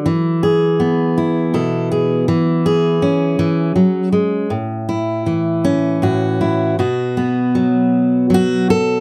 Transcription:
0.06 E3
0.43 G#4
0.80 B3
1.18 E4
1.54 B2 A4
1.91 G#4
2.28 E3
2.66 G#4
3.02 C#4
3.39 E3
3.76 F#3
4.12 G#3
4.50 A2
4.89 E4
5.26 E3
5.65 C#4
6.02 A2 F#4
6.41 E4
6.79 B2 F#4
7.17 B3
7.55 F#3
8.30 F#3
8.34 F#4
8.70 A4

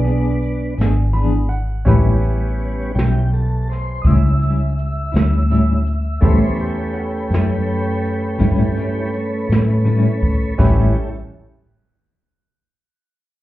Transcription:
Already playing: B1 B3 D4 F#4 G#4 B4
0.04 B3 D4 G#4, closed hi-hat
0.42 closed hi-hat
0.77 G#1 B3 D4 G#4, snare, closed hi-hat
1.13 E3 B3 D4 G#4 B5, closed hi-hat
1.49 F#5, closed hi-hat
1.85 A1 A2 G3 B3 C#4 E4 G4 B4, kick, closed hi-hat
2.23 closed hi-hat
2.59 closed hi-hat
2.95 B1 G3 C#4 E4 G4, snare, closed hi-hat
3.32 A4, closed hi-hat
3.69 C5, snare, closed hi-hat
4.02 C#2 A2 G3 D#5, kick, closed hi-hat
4.06 C#4 E4 E5
4.39 G3 C#4 E4, closed hi-hat
4.78 closed hi-hat
5.12 D2 G3 C#4 E4, closed hi-hat
5.16 snare
5.49 A2 G3 C#4 E4, closed hi-hat
5.86 closed hi-hat
6.21 E2 A2 G3 A3 C#4 E4 G4 A4 B4 C5, kick, closed hi-hat
6.59 G4, closed hi-hat
6.94 F#4 G4, closed hi-hat
7.30 F#2 G3 C#4 E4, snare, closed hi-hat
7.68 closed hi-hat
8.04 closed hi-hat
8.39 G2 A2 G3 C#4 E4, kick, closed hi-hat
8.74 G3 C#4 E4, closed hi-hat
9.13 closed hi-hat
9.48 A2 G3 C#4 E4, closed hi-hat
9.52 snare
9.85 A2 G3 C#4 E4, closed hi-hat
10.22 kick, closed hi-hat
10.58 A1 A2 G3 C#4 E4 G4 A4 B4, kick, crash

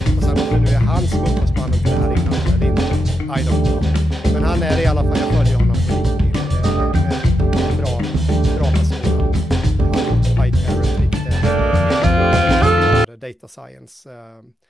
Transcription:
0.06 F1 D#3, kick, closed hi-hat, shekere
0.22 A3 D4 G4, kick, high conga
0.36 snare, closed hi-hat, high conga, shekere
0.51 A#1 D#3
0.66 closed hi-hat, shekere
0.81 F3, kick, high conga
0.95 F1, open hi-hat, low conga, shekere
1.11 D#3 A3 D4 G4, closed hi-hat, high conga
1.26 kick, closed hi-hat, high conga, shekere
1.37 high conga
1.42 F1, kick
1.56 D3, muted fingered electric bass stroke, closed hi-hat, high conga, shekere
1.68 F1, low conga
1.73 closed hi-hat
1.85 C3 A3 D4 G4, closed hi-hat, shekere
1.96 low conga
2.02 kick
2.15 F2 D3, closed hi-hat, low conga, shekere
2.26 low conga
2.31 snare, closed hi-hat
2.38 low conga
2.46 F1 F3, kick, closed hi-hat, shekere
2.61 A3 D4 G4, kick, high conga
2.76 snare, closed hi-hat, high conga, shekere
2.91 F1 D#3, closed hi-hat
3.06 closed hi-hat, shekere
3.20 D#3
3.35 D#2, open hi-hat, low conga, shekere
3.49 F3 A3 D4 G4, closed hi-hat, high conga
3.64 kick, closed hi-hat, shekere
3.81 D#2, snare, high conga
3.94 G3, closed hi-hat, high conga, shekere
4.11 snare
4.24 D2 F3 A3 D4 G4, closed hi-hat, high conga, shekere
4.40 kick
4.54 F3, closed hi-hat, low conga, shekere
4.70 F1, snare, closed hi-hat
4.84 F1 D#3, kick, closed hi-hat, shekere
5.00 A3 D4 G4, kick
5.15 snare, closed hi-hat, high conga, shekere
5.30 A#1 D#3, snare
5.45 closed hi-hat, shekere
5.60 F3, kick, high conga
5.74 F1, open hi-hat, low conga, shekere
5.89 D#3 A3 D4 G4, closed hi-hat, high conga
6.05 kick, closed hi-hat, shekere
6.19 F1, kick, high conga
6.34 D3 D5, muted fingered electric bass stroke, snare, closed hi-hat, high conga, shekere
6.50 F1, closed hi-hat
6.64 G2 A3 D4 G4 D#5, snare, closed hi-hat, high conga, shekere
6.80 kick
6.94 F2 D3 G5, closed hi-hat, low conga, shekere
7.10 snare, closed hi-hat
7.24 F1 F3, kick, closed hi-hat, shekere
7.39 A3 D4 G4, kick, low conga
7.53 snare, closed hi-hat, high conga, shekere
7.70 F1 D#3, closed hi-hat
7.85 closed hi-hat, shekere
8.00 D#3, snare, high conga
8.14 D#2, open hi-hat, low conga, shekere
8.28 F3 A3 D4 G4, closed hi-hat, high conga
8.43 kick, snare, closed hi-hat, shekere
8.60 D#2, snare, high conga
8.74 G3, closed hi-hat, high conga, shekere
8.90 snare
9.03 D2 F3 A3 D4 G4, closed hi-hat, high conga, shekere
9.20 kick
9.33 muted clean electric guitar stroke, closed hi-hat, high conga, low conga, shekere
9.50 F1, snare, closed hi-hat
9.63 F1 D#3, kick, closed hi-hat, shekere
9.79 A3 D4 G4, kick, high conga, low conga
9.93 snare, closed hi-hat, high conga, shekere
10.08 A#1 D#3
10.23 closed hi-hat, shekere
10.37 F3, kick
10.53 F1, open hi-hat, low conga, shekere
10.68 D#3 A3 D4 G4, closed hi-hat, high conga
10.83 kick, snare, closed hi-hat, shekere
10.97 F1, kick, high conga
11.12 D3 A5, muted fingered electric bass stroke, closed hi-hat, high conga, shekere
11.28 F1, snare, closed hi-hat
11.43 C3 A3 A#3 D4 A4 G5, closed hi-hat, high conga, shekere
11.59 D#5, kick
11.73 F2 D3 D5, closed hi-hat, low conga, shekere
11.90 snare, closed hi-hat
12.02 F2 F3 C4 F4, kick, closed hi-hat, high conga, shekere
12.17 A3 D4 G4
12.33 snare, closed hi-hat, high conga, low conga, shekere
12.47 D#3, kick, snare, closed hi-hat, shekere
12.62 F2 A3 D4 F4 G4 A4, closed hi-hat, high conga, shekere
12.78 D#3, snare
12.91 A2 A3 D4 G4, open hi-hat, low conga, shekere
12.95 snare

